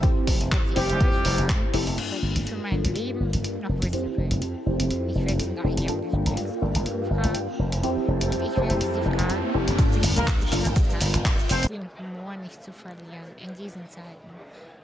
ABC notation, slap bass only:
X:1
M:4/4
L:1/16
Q:"Swing 16ths" 1/4=123
K:Gdor
V:1 name="Slap bass" clef=bass
z2 F,,, F,,, z2 F,,, F,,, z2 F,,, F,,, z2 F,,, F,,, | G,, z G,,, G,,, G,, z G,,, G,,, G,,2 G,,, G,,, G,, z F,,, F,,, | F,, z F,,, F,,, F,, z F,,, F,,, F,,2 F,,, F,,, F,, z F,,, F,,, | G,, z G,,, G,,, G,, z G,,, G,,, G,,2 G,,, G,,, G,, z F,,, F,,, |
F,, z F,,, F,,, F,, z F,,, F,,, F,,2 F,,, F,,, F,, z F,,, F,,, | G,, z G,,, G,,, G,, z G,,, G,,, G,,2 G,,, G,,, G,, z F,,, F,,, |]